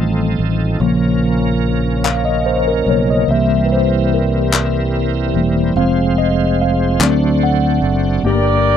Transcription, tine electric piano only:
Already playing: D#3 G3 A3
0.81 C#3 F3 A#3
2.04 F5
2.25 D#5
2.46 C5
2.67 A#4
2.88 C#3 F3 A#3 C#5
3.10 D#5
3.30 E3 G3 A#3 E5
3.64 B4
3.72 C5
4.14 A#4
5.36 E3 G3 A#3
5.76 F3 G#3 C4 F5
6.18 D#5
6.61 F5
7.02 F#3 A3 C4 D5
7.43 F#5
8.25 G2 A3 D4 G4 D5
8.31 A#3

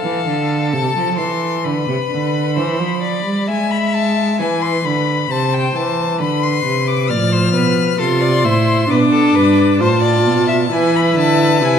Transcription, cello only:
0.03 E3
0.27 D3
0.73 C3
0.96 F3
1.18 E3
1.65 D3
1.88 C3
2.11 D3
2.57 E3
2.79 F3
3.25 G3
3.48 G#3
4.40 E3
4.86 D3
5.30 C3
5.76 E3
6.20 D3
6.65 C3
7.10 A2
7.54 B2
7.99 C3
8.44 A2
8.90 B2
9.36 G2
9.81 A2
10.26 B2
10.72 E3
11.17 D3
11.63 C3

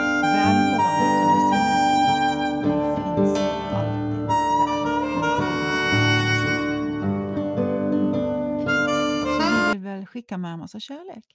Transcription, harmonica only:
Already playing: F5
0.23 G5
0.79 A#5
1.54 G5
4.30 A#5
4.66 D5
4.85 A#4
5.04 C5
5.22 A#4
5.40 F#4
8.68 F5
8.87 D5
9.25 C5
9.39 F4

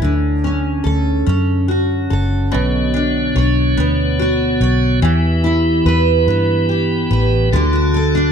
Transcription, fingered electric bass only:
0.03 D2
0.85 D2
1.27 F#2
2.11 F#1
2.53 B1
3.36 B1
3.77 D2
4.61 B1
5.02 E2
5.86 E2
6.27 G2
7.11 A1
7.53 D2

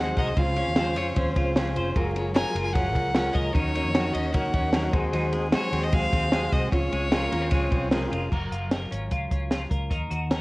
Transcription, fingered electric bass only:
Already playing: D#2
0.18 C2
0.37 C#2
0.67 D#2
0.97 F2
1.16 D#2
1.36 C#2
1.76 F1
1.96 F#1
2.55 F#1
2.95 C#2
3.35 C#2
3.55 D#2
3.84 F2
4.14 D#2
4.34 C#2
4.54 D#2
4.94 D#2
5.72 D#2
6.13 D#2
6.52 C2
6.72 C#2
6.92 C#2
7.32 D#2
7.52 C#2
7.72 C2
8.12 F1
8.32 F#1
8.51 F#1
8.92 G#1
9.11 C#2
9.31 C#2
9.71 C#2
9.91 D#2
10.11 D#2

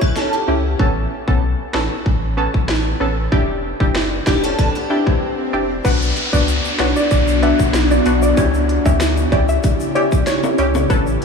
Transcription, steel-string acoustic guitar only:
0.01 B4
0.16 C#4 A4
0.33 B3 G4
4.27 B3 G4
4.44 C#4 A4
4.58 D4 B4
4.75 B3 G4

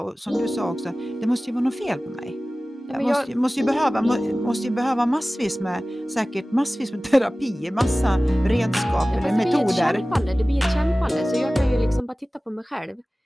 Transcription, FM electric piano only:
0.28 B3 C#4 D#4
0.33 F#4 A#4
3.58 B3 C#4 D#4 F#4 G#4
4.03 G#3 B3 D#4
4.08 F#4 A#4
7.79 B3 C#4 D#4 F#4 A4
7.89 A#4
11.08 B3 C#4 D#4 F#4 A#4
11.55 G#3 B3 D#4 F#4 B4

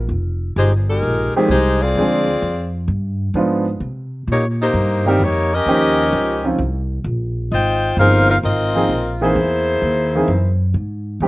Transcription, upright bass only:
0.09 F1
0.56 G1
1.03 A#1
1.34 muted upright bass stroke
1.48 C2
1.95 D2
2.42 F2
2.88 G2
3.34 G#2
3.80 C3
4.27 A#2
4.74 G2
5.20 F2
5.66 D#2
6.13 C#2
6.59 C2
7.04 A#1
7.52 G#1
7.97 G1
8.43 G#1
8.89 A#1
9.35 E2
9.82 D#2
10.28 F#2
10.74 G#2
11.20 F2

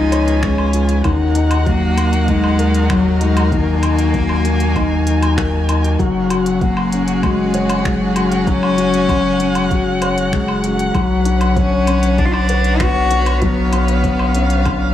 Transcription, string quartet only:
Already playing: F4 G#4 B4 G#5
1.04 D#4 F#4 A#4 F#5
3.52 G#5
5.99 C#4 F#4 G#4 F#5
10.94 D3 B4 C#5
13.42 F5

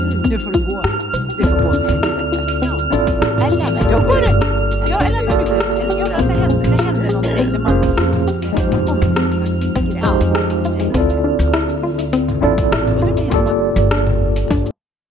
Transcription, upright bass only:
Already playing: F2
0.84 G#2
1.13 C2
1.43 D2
1.88 D2
2.92 A1
3.22 A1
3.81 G1
4.26 G1
5.00 G1
6.19 A#1
6.64 A#1
7.68 F1
7.98 F2
8.57 F2
9.02 F2
9.76 F2
10.21 F2
10.94 D2
11.39 D2
12.43 A1
12.72 A1
13.32 G1
13.76 G1
14.50 G1

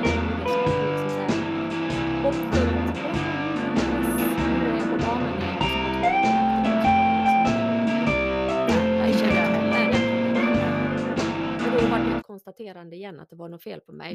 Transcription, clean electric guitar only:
0.03 A#4
0.46 B4
5.61 A#5
6.03 G5
6.65 E5
6.84 G5
7.25 G5
7.45 E5
8.07 D5
8.49 E5
8.68 C5
9.30 D5
9.72 D5
9.89 B4
9.94 C5
10.35 D5
10.90 C5

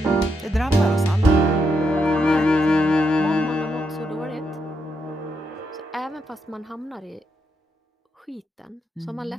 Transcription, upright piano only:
0.05 G3 A#3 D4 F4
0.70 G3 A#3 D4 F4
1.23 D#2 D#3 G3 D4 F4
1.81 A#4
1.88 D5
1.97 F5
2.06 A#5
2.15 D6
2.27 F6
2.38 A#6

